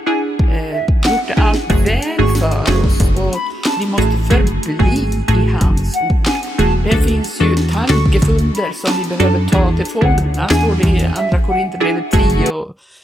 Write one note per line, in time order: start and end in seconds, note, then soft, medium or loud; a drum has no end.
0.06 0.37 D4 medium
0.06 0.37 E4 medium
0.06 0.37 G#4 medium
0.06 0.20 G#5 medium
0.39 kick medium
0.72 0.85 E5 medium
0.88 kick medium
1.04 1.18 F#5 medium
1.04 cross-stick medium
1.04 snare loud
1.04 clap medium
1.37 1.55 D4 medium
1.37 1.55 E4 medium
1.37 1.55 G#4 medium
1.37 1.51 G#5 medium
1.37 kick loud
1.54 snare medium
1.70 1.98 F#1 loud
1.70 1.88 A3 medium
1.70 1.88 F#4 medium
1.70 1.88 G#4 loud
1.70 kick loud
1.70 closed hi-hat medium
1.86 closed hi-hat medium
2.02 closed hi-hat medium
2.18 2.61 G#1 medium
2.18 2.63 A3 medium
2.18 2.64 F#4 medium
2.18 2.64 G#4 medium
2.18 2.32 C#6 medium
2.35 snare medium
2.35 closed hi-hat medium
2.51 closed hi-hat medium
2.67 2.96 F#1 loud
2.67 2.97 A3 medium
2.67 2.98 F#4 medium
2.67 2.98 G#4 medium
2.67 2.81 C#6 medium
2.67 snare loud
2.67 clap medium
2.67 closed hi-hat medium
2.84 kick loud
3.00 3.28 F#1 loud
3.00 kick medium
3.00 closed hi-hat medium
3.17 closed hi-hat medium
3.33 3.47 B5 medium
3.33 closed hi-hat medium
3.65 3.79 A5 medium
3.65 cross-stick medium
3.65 snare loud
3.65 clap medium
3.65 closed hi-hat medium
3.82 closed hi-hat medium
3.98 4.32 A1 medium
3.98 4.16 A3 medium
3.98 4.16 F#4 medium
3.98 4.16 G#4 medium
3.98 4.12 A5 medium
3.98 closed hi-hat medium
4.30 4.59 F#1 loud
4.30 4.48 A3 medium
4.30 4.49 F#4 medium
4.30 4.49 G#4 loud
4.30 kick loud
4.30 closed hi-hat medium
4.47 closed hi-hat medium
4.63 closed hi-hat medium
4.79 5.22 G#1 medium
4.79 5.24 A3 medium
4.79 5.24 F#4 medium
4.79 5.25 G#4 medium
4.79 4.93 G#5 medium
4.79 kick medium
4.96 closed hi-hat medium
5.12 closed hi-hat medium
5.28 5.56 A1 loud
5.28 5.58 A3 medium
5.28 5.58 F#4 medium
5.28 5.58 G#4 medium
5.28 5.42 A5 medium
5.28 closed hi-hat medium
5.61 5.89 F#1 loud
5.61 kick loud
5.61 closed hi-hat medium
5.77 closed hi-hat medium
5.94 6.07 F#5 medium
5.94 closed hi-hat medium
6.10 kick medium
6.26 6.40 G#5 medium
6.26 cross-stick medium
6.26 snare loud
6.26 clap medium
6.26 closed hi-hat medium
6.43 closed hi-hat medium
6.58 6.87 E1 medium
6.58 6.77 A3 medium
6.58 6.77 F#4 medium
6.58 6.77 G#4 medium
6.58 6.73 A5 medium
6.58 closed hi-hat medium
6.91 7.20 D2 loud
6.91 7.09 D4 medium
6.91 7.09 F#4 medium
6.91 7.10 A4 loud
6.91 kick loud
6.91 closed hi-hat medium
7.08 closed hi-hat medium
7.24 closed hi-hat medium
7.40 7.83 E2 medium
7.40 7.85 D4 medium
7.40 7.85 F#4 medium
7.40 7.86 A4 medium
7.40 7.54 C#6 medium
7.57 snare medium
7.57 closed hi-hat medium
7.73 closed hi-hat medium
7.89 8.17 D2 loud
7.89 8.19 D4 medium
7.89 8.19 F#4 medium
7.89 8.19 A4 medium
7.89 8.03 C#6 medium
7.89 snare loud
7.89 clap medium
7.89 closed hi-hat medium
8.06 kick loud
8.22 8.50 D2 loud
8.22 kick medium
8.22 closed hi-hat medium
8.39 closed hi-hat medium
8.55 8.68 B5 medium
8.55 closed hi-hat medium
8.87 9.01 A5 medium
8.87 cross-stick medium
8.87 snare loud
8.87 clap medium
8.87 closed hi-hat medium
9.04 closed hi-hat medium
9.20 9.48 F#2 medium
9.20 9.38 D4 medium
9.20 9.38 F#4 medium
9.20 9.38 A4 medium
9.20 9.33 A5 medium
9.20 closed hi-hat medium
9.52 9.81 E2 loud
9.52 9.70 D4 medium
9.52 9.70 E4 medium
9.52 9.71 G#4 loud
9.52 kick loud
9.52 closed hi-hat medium
9.85 closed hi-hat medium
10.01 10.44 D2 medium
10.01 10.46 D4 medium
10.01 10.46 E4 medium
10.01 10.46 G#4 medium
10.01 10.15 F#5 medium
10.01 kick medium
10.18 cross-stick medium
10.18 closed hi-hat medium
10.34 closed hi-hat medium
10.50 10.78 E2 medium
10.50 10.80 D4 medium
10.50 10.80 E4 medium
10.50 10.80 G#4 medium
10.50 10.64 G#5 medium
10.50 snare loud
10.50 clap medium
10.50 closed hi-hat medium
10.83 11.11 E2 loud
10.83 kick medium
10.83 closed hi-hat medium
10.99 closed hi-hat medium
11.16 11.29 E5 medium
11.16 closed hi-hat medium
11.32 kick medium
11.49 11.62 F#5 medium
11.80 11.98 D4 medium
11.80 11.99 E4 medium
11.80 11.99 G#4 medium
11.80 11.95 G#5 medium
12.13 12.41 F#1 loud
12.13 12.50 C#3 medium
12.13 12.31 A3 medium
12.13 12.50 A3 medium
12.13 12.31 F#4 medium
12.13 12.50 F#4 medium
12.13 12.31 G#4 loud
12.13 12.50 G#4 medium
12.13 12.27 A5 loud
12.13 kick loud
12.13 closed hi-hat medium
12.30 closed hi-hat medium
12.46 closed hi-hat medium